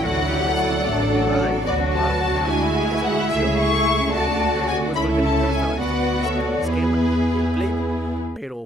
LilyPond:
<<
  \new Staff \with { instrumentName = "Violin section" } { \time 6/8 \key d \major \tempo 4. = 73 fis''2~ fis''8 r8 | \key a \major d''8 a''4 gis''4 fis''8 | e''8 cis'''4 a''4 gis''8 | b''8 a''8 gis''8 fis''8. e''16 d''8 |
b'4. r4. | }
  \new Staff \with { instrumentName = "Cello section" } { \time 6/8 \key d \major fis'8 g'8 a'2 | \key a \major fis'4. e'4. | gis'4. fis'4. | e'4. fis'4. |
gis'2~ gis'16 r8. | }
  \new Staff \with { instrumentName = "Violin section" } { \time 6/8 \key d \major << { d''2.~ | \key a \major d''4. e''4.~ | e''4. d''4. | e''4. d''8. cis''8. |
b'2~ b'8. r16 | } \\ { a16 d'16 fis'16 a'16 fis'16 d'16 a16 d'16 fis'16 a'16 fis'16 d'16 | b16 d'16 fis'16 b'16 fis'16 d'16 d'16 e'16 gis'16 b'16 gis'16 e'16 | a16 cis'16 e'16 a'16 e'16 cis'16 a16 d'16 fis'16 a'16 fis'16 d'16 | a'4. b'8. a'8. |
gis'2~ gis'8. r16 | } >> }
  \new Staff \with { instrumentName = "Viola section" } { \time 6/8 \key d \major << { e'4. d'4. | \key a \major fis'2. | e'4. fis'4. | e'4. fis'4. |
e'2~ e'8 r8 | } \\ { fis2.~ | fis4. gis4. | a2. | cis'4. b4. |
b2~ b8 r8 | } >> }
  \new Staff \with { instrumentName = "Double bass section" } { \clef bass \time 6/8 \key d \major d,4. a,,4. | \key a \major d,4. d,4. | cis,4. d,4. | cis,4. d,4. |
e,2~ e,8 r8 | }
>>